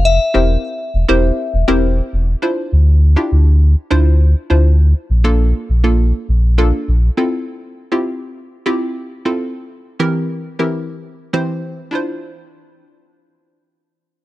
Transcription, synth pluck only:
\new Staff \with { instrumentName = "Synth pluck" } { \time 4/4 \key d \minor \tempo 4 = 101 r8 <c' e' g' bes' c''>4 r16 <c' e' g' bes' c''>8. r16 <c' e' g' bes' c''>4 r16 | <d' e' f' c''>4 r16 <d' e' f' g'>4 r16 <d' e' f' c''>8. r16 <d' e' f' c''>8 | r8. <bes d' f' a'>8. r16 <bes d' f' a'>4 r16 <bes d' f' a'>8. r16 | <c' e' f' a'>4 r16 <c' e' f' g'>4 r16 <c' e' f' g'>8. r16 <c' e' f' a'>8 |
r8. <e c' e' g' bes'>8. r16 <e c' e' g' bes'>4 r16 <e c' e' g' c''>8. r16 | <d' e' f' c''>1 | }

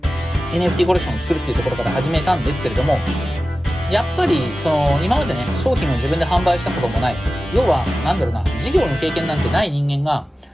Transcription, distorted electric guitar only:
\new Staff \with { instrumentName = "Distorted electric guitar" } { \clef bass \time 4/4 \key e \minor \tempo 4 = 100 <e, e>8 <g, g>8 e,8 <d d'>4 <ais, ais>4 <g, g>8~ | <g, g>8 <e, e>8 <d d'>8 e,8 <e, e>4 <g, g>4 | <e, e>8 <g, g>8 e,8 <d d'>4 <ais, ais>4 <g, g>8~ | <g, g>8 <e, e>8 <d d'>8 e,8 <d d'>8 <a, a>4 <e, e>8 | }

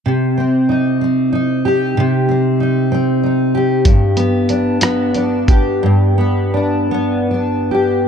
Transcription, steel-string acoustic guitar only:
\new Staff \with { instrumentName = "Steel-string acoustic guitar" } { \time 6/8 \key c \lydian \tempo 4. = 62 c8 c'8 ees'8 c'8 ees'8 g'8 | c8 c'8 ees'8 c'8 ees'8 g'8 | g,8 b8 d'8 b8 d'8 g'8 | g,8 b8 d'8 b8 d'8 g'8 | }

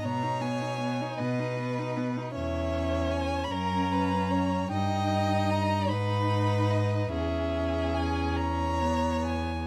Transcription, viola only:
\new Staff \with { instrumentName = "Viola" } { \time 6/8 \key gis \minor \tempo 4. = 50 b16 dis'16 b16 dis'16 b16 dis'16 b16 dis'16 b16 dis'16 b16 dis'16 | \key cis \dorian cis'4. cis'4. | dis'4. dis'4. | cis'2 b4 | }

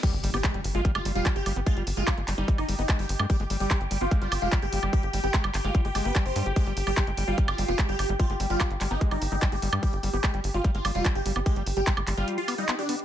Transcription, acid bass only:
\new Staff \with { instrumentName = "Acid bass" } { \clef bass \time 4/4 \tempo 4 = 147 g16 r16 g16 ces'16 aes16 g16 r16 aes16 g16 aes16 g16 g16 g16 r16 g16 ces'16 | aes16 g16 r16 aes16 g16 aes16 g16 g16 r8 g16 ces'16 aes16 g16 r16 aes16 | g16 aes16 g16 g16 r8 g16 ces'16 aes16 g16 r16 aes16 g16 aes16 g16 g16 | g16 r16 g16 ces'16 aes16 g16 r16 aes16 g16 aes16 aes16 ces'16 g16 r16 g16 g'16 |
aes16 g16 r16 g16 g16 aes16 g16 g16 r8 g16 ces'16 aes16 g16 r16 g16 | g16 aes16 g16 g16 g16 r16 g16 ces'16 aes16 g16 r16 g16 g16 aes16 g16 g16 | g16 r16 g16 ces'16 aes16 g16 r16 g16 g16 aes16 g16 g16 r8 g16 ces'16 | aes16 g16 r16 g16 g16 aes16 g16 g16 g16 r16 ces'16 g16 ces'16 g'16 ces'16 r16 | }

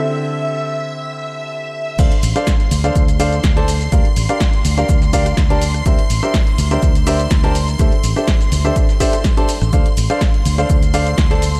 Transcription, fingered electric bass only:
\new Staff \with { instrumentName = "Fingered electric bass" } { \clef bass \time 4/4 \key d \minor \tempo 4 = 124 r1 | d,16 r16 a,,16 r8. d,16 r16 d,4 d,4 | d,16 r16 a,,16 r8. d,16 r16 d,4 d,4 | d,16 r16 a,,16 r8. d,16 r16 d,4 d,4 |
d,16 r16 a,,16 r8. d,16 r2 a,,16 | d,16 r16 a,,16 r8. d,16 r16 d,4 d,4 | }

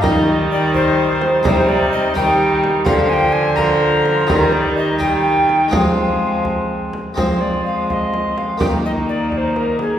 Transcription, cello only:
\new Staff \with { instrumentName = "Cello" } { \clef bass \time 6/8 \key f \dorian \tempo 4. = 84 ees2. | c4. ees4. | d2. | ees2. |
f2~ f8 r8 | f2. | ees2. | }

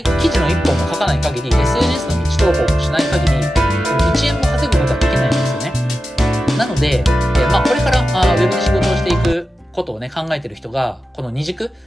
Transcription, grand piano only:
\new Staff \with { instrumentName = "Grand piano" } { \time 4/4 \key e \minor \tempo 4 = 103 << { r1 | r4 d''16 f''16 e''16 d''8 r8. e''16 f''16 d''16 b'16~ | b'16 r2. r8. | r4 d''8 f''16 d''8 r16 eis''8 g''8 bis''8 | } \\ { <g d' e' b'>8 <g d' e' b'>2 <g d' e' a' b'>4. | <a d' f' c''>8 r4. <a e' f' b'>8 <a e' f' b'>4. | <a d' e' c''>8 <a d' e' c''>2 <a d' e' fis'>4. | <a d' f' b'>8 <a d' f' a' b'>4. <gis d' g' bis'>8 <gis d' g' bis'>4. | } >> }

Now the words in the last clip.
記事の一本も書かない限り、SNS の一投稿もしない限り、その1円も稼ぐことはできないんですよね。なので、えー、まあこれからあウェブで仕事をしていくことをね、考えてる人が、この二軸、